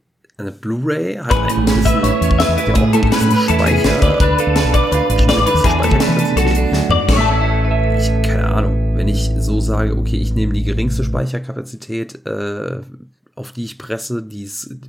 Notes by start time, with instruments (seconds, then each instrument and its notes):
1.30 fingered electric bass A1, clean electric guitar A2 G#4 B4, kick, closed hi-hat
1.49 clean electric guitar A3, closed hi-hat
1.57 fingered electric bass A1
1.67 clean electric guitar C#4, snare, closed hi-hat
1.75 fingered electric bass G#1
1.85 clean electric guitar B4 E5, kick, closed hi-hat
2.03 fingered electric bass A1, clean electric guitar E4 C#5, closed hi-hat
2.21 fingered electric bass E2, clean electric guitar C#4, closed hi-hat
2.31 kick
2.39 clean electric guitar B4 E5, snare, closed hi-hat
2.48 fingered electric bass E2
2.57 clean electric guitar E4 B4, closed hi-hat
2.67 fingered electric bass A1
2.75 clean electric guitar A2 G#4, fingered electric bass A2, kick, closed hi-hat
2.93 clean electric guitar A3 A4, closed hi-hat
3.02 fingered electric bass A2, kick
3.12 clean electric guitar C#4 B4, snare, closed hi-hat
3.21 fingered electric bass A2
3.31 clean electric guitar B4, closed hi-hat
3.48 fingered electric bass E2, clean electric guitar E4 A4, closed hi-hat
3.58 snare
3.66 clean electric guitar C#4 G#4, closed hi-hat
3.84 fingered electric bass G#1, clean electric guitar B4, snare, closed hi-hat
4.02 fingered electric bass D2, clean electric guitar D3 B4 D5, kick, closed hi-hat
4.20 fingered electric bass D2, clean electric guitar D4 B4, kick, closed hi-hat
4.38 clean electric guitar F4 A4, closed hi-hat
4.47 fingered electric bass D2
4.56 clean electric guitar B4, snare, closed hi-hat
4.65 fingered electric bass B1
4.74 clean electric guitar B4 D5, kick, closed hi-hat
4.92 fingered electric bass D2, clean electric guitar F4 B4, closed hi-hat
5.09 fingered electric bass A1, clean electric guitar B4, closed hi-hat
5.19 kick
5.29 clean electric guitar B4 D5, snare, closed hi-hat
5.36 fingered electric bass A1
5.46 clean electric guitar D3 B4, closed hi-hat
5.54 fingered electric bass D#2
5.64 fingered electric bass E2, clean electric guitar E2 G#4 A4, kick, closed hi-hat
5.83 clean electric guitar A3 A4, closed hi-hat
5.91 fingered electric bass E3, kick
6.00 clean electric guitar D4 B4, snare, closed hi-hat
6.08 fingered electric bass E3
6.19 clean electric guitar A4, closed hi-hat
6.36 fingered electric bass B1, clean electric guitar F#4 A4, closed hi-hat
6.46 snare
6.55 clean electric guitar D4, closed hi-hat
6.72 fingered electric bass D2, clean electric guitar F#2, snare
6.89 fingered electric bass E2, clean electric guitar G#2 D5, floor tom
7.08 fingered electric bass A1, clean electric guitar A2 A4, kick, snare, splash
7.13 clean electric guitar C#5
7.17 clean electric guitar A3 E5 A5
7.31 clean electric guitar C#4
7.41 clean electric guitar E4
7.65 clean electric guitar B4
7.71 clean electric guitar E5